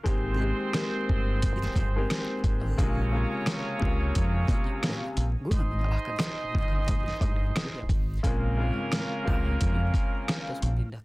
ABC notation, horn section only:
X:1
M:4/4
L:1/8
Q:"Swing 16ths" 1/4=88
K:Bbdor
V:1 name="Horn section"
[CAc]6- [CAc] z | [DABd]6- [DABd] z | [EAce]6- [EAce] z | [B,DFB]6- [B,DFB] z |]